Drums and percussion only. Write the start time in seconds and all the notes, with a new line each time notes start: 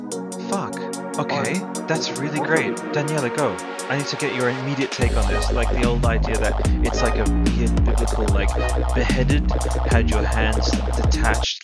0.12 closed hi-hat
0.32 closed hi-hat
0.52 closed hi-hat
0.73 closed hi-hat
0.93 closed hi-hat
1.14 closed hi-hat
1.45 closed hi-hat
1.55 open hi-hat
1.75 closed hi-hat
1.95 closed hi-hat
2.16 closed hi-hat
2.36 closed hi-hat
2.56 closed hi-hat
2.77 closed hi-hat
3.08 closed hi-hat
3.18 open hi-hat
3.38 closed hi-hat
3.59 closed hi-hat
3.79 closed hi-hat
4.00 closed hi-hat
4.20 closed hi-hat
4.40 closed hi-hat
4.81 snare
4.92 snare
5.02 kick, closed hi-hat, crash
5.22 closed hi-hat, shaker
5.42 closed hi-hat
5.63 closed hi-hat
5.83 snare, closed hi-hat
6.04 kick, closed hi-hat, shaker
6.35 closed hi-hat, shaker
6.44 open hi-hat
6.65 kick, closed hi-hat
6.85 closed hi-hat, shaker
7.06 closed hi-hat
7.26 closed hi-hat
7.46 snare, closed hi-hat
7.67 closed hi-hat
7.77 kick
7.98 closed hi-hat
8.08 open hi-hat, shaker
8.28 kick, closed hi-hat
8.48 closed hi-hat, shaker
8.69 closed hi-hat
8.89 closed hi-hat
9.10 snare, closed hi-hat
9.30 kick, closed hi-hat, shaker
9.61 closed hi-hat, shaker
9.71 open hi-hat
9.91 kick, closed hi-hat
10.12 closed hi-hat, shaker
10.32 closed hi-hat
10.53 closed hi-hat
10.73 snare, closed hi-hat
10.93 closed hi-hat
11.04 kick
11.14 closed hi-hat
11.24 closed hi-hat
11.34 open hi-hat, shaker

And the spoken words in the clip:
fuck. Okay, that's really great. Daniela, go. I need to get your immediate take on this. Like the old idea that it's like a weird biblical, like beheaded, had your hands detached.